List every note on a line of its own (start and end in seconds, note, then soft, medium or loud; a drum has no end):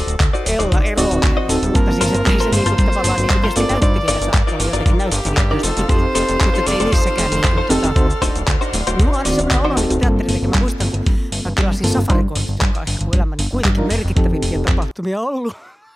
0.00 0.14 D#4 loud
0.00 0.14 F#4 medium
0.00 0.46 A4 loud
0.00 0.14 C5 loud
0.00 0.14 D5 loud
0.07 0.16 D1 medium
0.07 closed hi-hat medium
0.07 shaker soft
0.20 0.29 D2 loud
0.20 kick loud
0.20 clap loud
0.20 closed hi-hat soft
0.20 shaker soft
0.33 0.46 D#4 medium
0.33 0.46 F#4 medium
0.33 0.46 C5 medium
0.33 0.46 D5 medium
0.33 shaker soft
0.46 0.55 D1 loud
0.46 open hi-hat loud
0.46 shaker medium
0.59 0.67 D1 medium
0.59 0.98 D#4 loud
0.59 0.98 F#4 medium
0.59 0.98 C5 medium
0.59 0.98 D5 loud
0.59 closed hi-hat medium
0.59 shaker soft
0.72 0.81 D2 medium
0.72 kick loud
0.72 closed hi-hat medium
0.72 shaker soft
0.86 shaker soft
0.97 1.06 D1 loud
0.97 1.46 C4 medium
0.97 1.46 D#4 medium
0.97 1.47 F#4 medium
0.97 1.52 F#4 medium
0.97 1.47 D5 loud
0.97 open hi-hat loud
0.97 shaker medium
1.11 1.19 D1 medium
1.11 closed hi-hat medium
1.11 shaker soft
1.23 1.32 D2 medium
1.23 kick loud
1.23 clap loud
1.23 closed hi-hat medium
1.23 shaker soft
1.37 1.49 D#4 medium
1.37 1.50 F#4 medium
1.37 1.50 C5 medium
1.37 1.49 D#5 loud
1.49 1.58 D1 medium
1.49 1.72 C4 medium
1.49 1.72 D#4 medium
1.49 1.72 F#4 medium
1.49 1.72 A4 medium
1.49 1.77 A4 medium
1.49 open hi-hat medium
1.49 shaker medium
1.63 1.71 D1 loud
1.63 muted clean electric guitar stroke soft
1.63 closed hi-hat medium
1.63 shaker soft
1.74 1.92 G2 loud
1.74 3.53 A#3 medium
1.74 3.80 A#3 medium
1.74 3.53 C4 medium
1.74 3.53 F4 medium
1.74 2.55 A#4 loud
1.74 3.80 F5 medium
1.74 3.80 A5 medium
1.74 3.54 A5 medium
1.74 3.80 C6 medium
1.74 kick loud
1.74 closed hi-hat medium
1.74 shaker soft
2.01 2.10 G1 medium
2.01 2.21 F4 loud
2.01 2.21 A4 medium
2.01 2.21 A#4 loud
2.01 2.21 C5 loud
2.01 open hi-hat loud
2.01 shaker medium
2.15 2.22 G1 medium
2.15 closed hi-hat medium
2.15 shaker soft
2.26 2.36 G2 loud
2.26 kick loud
2.26 clap loud
2.26 closed hi-hat soft
2.26 shaker soft
2.40 2.53 F4 medium
2.40 2.53 A4 medium
2.40 2.53 A#4 medium
2.40 2.53 C5 loud
2.40 shaker soft
2.52 2.61 G1 loud
2.52 3.56 C5 loud
2.52 open hi-hat medium
2.52 shaker medium
2.66 2.74 G1 medium
2.66 3.04 F4 loud
2.66 3.05 A4 medium
2.66 3.05 A#4 loud
2.66 3.05 C5 loud
2.66 closed hi-hat medium
2.66 shaker soft
2.78 2.87 G2 medium
2.78 kick loud
2.78 closed hi-hat soft
2.78 shaker soft
2.93 shaker soft
3.04 3.13 G1 medium
3.04 open hi-hat loud
3.04 shaker medium
3.18 3.26 G1 medium
3.18 closed hi-hat medium
3.18 shaker soft
3.30 3.47 G2 medium
3.30 kick loud
3.30 clap loud
3.30 closed hi-hat medium
3.30 shaker soft
3.44 3.56 F4 medium
3.44 3.56 A4 medium
3.44 3.56 A#4 medium
3.44 3.56 C5 loud
3.56 3.65 G1 medium
3.56 3.72 A#3 medium
3.56 3.72 C4 medium
3.56 3.72 F4 medium
3.56 3.72 A4 loud
3.56 3.81 D5 loud
3.56 open hi-hat medium
3.56 shaker medium
3.69 3.78 G1 loud
3.69 muted clean electric guitar stroke soft
3.69 closed hi-hat medium
3.69 shaker soft
3.81 3.99 G2 loud
3.81 3.92 D4 loud
3.81 3.92 D#4 medium
3.81 3.92 F4 medium
3.81 5.62 A#4 medium
3.81 3.92 C5 loud
3.81 4.56 D5 loud
3.81 7.92 F5 medium
3.81 5.62 D6 medium
3.81 kick loud
3.81 closed hi-hat medium
3.81 shaker soft
4.08 4.17 G1 medium
4.08 4.28 D#4 loud
4.08 4.28 F4 loud
4.08 4.28 A#4 loud
4.08 4.28 D5 loud
4.08 open hi-hat loud
4.08 shaker medium
4.21 4.29 G1 medium
4.21 closed hi-hat medium
4.21 shaker soft
4.34 4.43 G2 loud
4.34 kick loud
4.34 clap loud
4.34 closed hi-hat medium
4.34 shaker soft
4.47 4.60 D#4 medium
4.47 4.60 F4 medium
4.47 4.60 A#4 medium
4.47 4.60 D5 loud
4.47 shaker soft
4.60 4.68 G1 loud
4.60 open hi-hat medium
4.60 shaker medium
4.73 4.81 G1 medium
4.73 5.12 D#4 loud
4.73 5.12 F4 loud
4.73 5.12 A#4 medium
4.73 5.12 D5 loud
4.73 closed hi-hat medium
4.73 shaker soft
4.86 4.94 G2 medium
4.86 kick loud
4.86 closed hi-hat medium
4.86 shaker soft
5.00 shaker soft
5.05 5.14 A4 medium
5.11 5.20 G1 loud
5.11 5.64 G4 loud
5.11 open hi-hat loud
5.11 shaker medium
5.25 5.33 G1 medium
5.25 closed hi-hat medium
5.25 shaker soft
5.37 5.54 G2 medium
5.37 kick loud
5.37 clap loud
5.37 closed hi-hat medium
5.37 shaker soft
5.51 5.60 D4 medium
5.51 5.60 D#4 medium
5.51 5.63 D#4 medium
5.51 5.60 F4 medium
5.51 5.62 F4 medium
5.51 5.63 A#4 medium
5.51 5.60 A#4 medium
5.51 5.63 D5 loud
5.63 5.72 F1 medium
5.63 6.05 D#4 medium
5.63 6.05 F4 medium
5.63 5.91 A4 loud
5.63 7.94 A4 medium
5.63 6.05 A4 medium
5.63 6.05 C5 loud
5.63 7.94 C6 medium
5.63 9.99 F6 medium
5.63 open hi-hat medium
5.63 shaker medium
5.77 5.85 F1 loud
5.77 closed hi-hat medium
5.77 shaker soft
5.88 6.06 F2 loud
5.88 7.67 C4 medium
5.88 7.67 D#4 medium
5.88 7.67 G4 medium
5.88 7.68 A4 medium
5.88 6.68 C5 loud
5.88 kick loud
5.88 closed hi-hat medium
5.88 shaker soft
6.15 6.24 F1 medium
6.15 6.35 D#4 loud
6.15 6.35 F4 loud
6.15 6.35 A4 loud
6.15 6.35 C5 loud
6.15 open hi-hat loud
6.15 shaker medium
6.29 6.37 F1 medium
6.29 closed hi-hat medium
6.29 shaker soft
6.41 6.50 F2 loud
6.41 kick loud
6.41 clap loud
6.41 closed hi-hat medium
6.41 shaker soft
6.54 6.67 D#4 medium
6.54 6.67 F4 medium
6.54 6.67 A4 medium
6.54 6.67 C5 loud
6.54 shaker soft
6.66 6.75 F1 loud
6.66 6.93 D5 loud
6.66 open hi-hat medium
6.66 shaker medium
6.80 6.88 F1 medium
6.80 7.19 D#4 medium
6.80 7.19 F4 medium
6.80 7.19 A4 loud
6.80 7.19 C5 loud
6.80 closed hi-hat medium
6.80 shaker soft
6.92 7.01 F2 medium
6.92 7.71 C5 loud
6.92 kick loud
6.92 closed hi-hat medium
6.92 shaker soft
7.06 shaker soft
7.18 7.27 F1 medium
7.18 open hi-hat loud
7.18 shaker medium
7.32 7.40 F1 medium
7.32 closed hi-hat medium
7.32 shaker soft
7.44 7.61 F2 medium
7.44 kick loud
7.44 clap loud
7.44 closed hi-hat medium
7.44 shaker soft
7.58 7.70 D#4 medium
7.58 7.70 F4 medium
7.58 7.70 A4 medium
7.58 7.70 C5 loud
7.70 7.79 F1 medium
7.70 7.86 C4 medium
7.70 7.86 D#4 medium
7.70 7.86 G4 medium
7.70 8.73 A4 loud
7.70 7.86 A4 loud
7.70 open hi-hat medium
7.70 shaker medium
7.84 7.91 F1 loud
7.84 muted clean electric guitar stroke soft
7.84 closed hi-hat medium
7.84 shaker soft
7.96 8.13 D2 loud
7.96 8.06 C4 loud
7.96 8.06 D#4 medium
7.96 8.06 F#4 medium
7.96 8.06 C5 loud
7.96 10.01 D5 medium
7.96 10.01 F#5 medium
7.96 10.01 C6 medium
7.96 kick loud
7.96 closed hi-hat medium
7.96 shaker soft
8.10 shaker soft
8.22 8.30 D1 medium
8.22 8.42 D4 loud
8.22 8.42 D#4 loud
8.22 8.42 F#4 loud
8.22 8.42 C5 loud
8.22 kick medium
8.22 open hi-hat loud
8.22 shaker medium
8.36 8.43 D1 medium
8.36 closed hi-hat medium
8.36 shaker soft
8.48 8.56 D2 loud
8.48 kick loud
8.48 clap loud
8.48 closed hi-hat medium
8.48 shaker soft
8.61 8.74 D4 medium
8.61 8.74 D#4 medium
8.61 8.74 F#4 medium
8.61 8.74 C5 loud
8.61 shaker soft
8.73 8.82 D1 loud
8.73 open hi-hat medium
8.73 shaker medium
8.87 8.95 D1 medium
8.87 9.25 D4 loud
8.87 9.25 D#4 medium
8.87 9.25 F#4 loud
8.87 9.25 C5 loud
8.87 closed hi-hat medium
8.87 shaker soft
8.99 9.08 D2 medium
8.99 kick loud
8.99 closed hi-hat medium
8.99 shaker soft
9.14 shaker soft
9.25 9.34 D1 medium
9.25 9.74 D#3 medium
9.25 9.74 C4 medium
9.25 9.74 F#4 medium
9.25 9.74 D5 loud
9.25 open hi-hat loud
9.25 shaker medium
9.39 9.47 D1 medium
9.39 closed hi-hat medium
9.39 shaker soft
9.51 9.60 D2 loud
9.51 kick loud
9.51 clap loud
9.51 closed hi-hat medium
9.51 shaker soft
9.65 9.77 D4 medium
9.65 9.77 D#4 medium
9.65 9.77 F#4 medium
9.65 9.77 C5 loud
9.77 9.86 D1 medium
9.77 10.00 C4 medium
9.77 10.00 D#4 medium
9.77 10.00 F#4 medium
9.77 10.00 A4 medium
9.77 open hi-hat medium
9.77 shaker medium
9.90 9.98 D1 medium
9.90 muted clean electric guitar stroke soft
9.90 closed hi-hat medium
9.90 shaker soft
10.02 10.20 G2 medium
10.02 11.80 A#3 medium
10.02 11.81 C4 medium
10.02 11.81 F4 medium
10.02 11.81 A4 medium
10.02 kick loud
10.02 closed hi-hat medium
10.29 10.37 G1 medium
10.29 open hi-hat loud
10.42 10.50 G1 medium
10.54 10.63 G2 loud
10.54 kick loud
10.54 clap loud
10.54 closed hi-hat medium
10.68 closed hi-hat medium
10.80 10.89 G1 loud
10.80 open hi-hat loud
10.94 11.02 G1 medium
10.94 closed hi-hat medium
11.06 11.15 G2 medium
11.06 kick loud
11.06 closed hi-hat medium
11.32 11.41 G1 medium
11.32 open hi-hat loud
11.46 11.54 G1 medium
11.58 11.75 G2 medium
11.58 kick loud
11.58 clap loud
11.58 closed hi-hat medium
11.83 11.92 G1 medium
11.83 11.99 A#3 medium
11.83 11.99 C4 medium
11.83 11.99 F4 medium
11.83 12.00 A4 medium
11.83 open hi-hat loud
11.97 12.05 G1 medium
12.09 12.27 G2 loud
12.09 12.19 D4 medium
12.09 12.19 D#4 medium
12.09 12.19 F4 medium
12.09 12.20 C5 loud
12.09 kick loud
12.09 closed hi-hat medium
12.35 12.44 G1 medium
12.35 open hi-hat loud
12.49 12.57 G1 medium
12.61 12.70 G2 loud
12.61 kick loud
12.61 clap loud
12.61 closed hi-hat medium
12.75 closed hi-hat medium
12.87 12.96 G1 medium
12.87 open hi-hat loud
13.01 13.09 G1 medium
13.01 closed hi-hat medium
13.13 13.22 G2 medium
13.13 kick loud
13.13 closed hi-hat medium
13.39 13.48 G1 medium
13.39 open hi-hat loud
13.53 13.61 G1 medium
13.64 13.82 G2 medium
13.64 kick loud
13.64 clap loud
13.64 closed hi-hat medium
13.77 13.87 D4 medium
13.77 13.87 D#4 medium
13.77 13.87 F4 medium
13.77 13.87 A#4 medium
13.90 13.99 F1 medium
13.90 open hi-hat loud
14.04 14.12 F1 loud
14.16 14.34 F2 loud
14.16 14.91 C4 medium
14.16 14.91 D#4 medium
14.16 14.91 G4 medium
14.16 14.91 A4 medium
14.16 kick loud
14.16 closed hi-hat medium
14.42 14.51 F1 medium
14.42 open hi-hat loud
14.56 14.64 F1 medium
14.68 14.77 F2 loud
14.68 kick loud
14.68 clap loud
14.68 closed hi-hat medium
14.82 closed hi-hat soft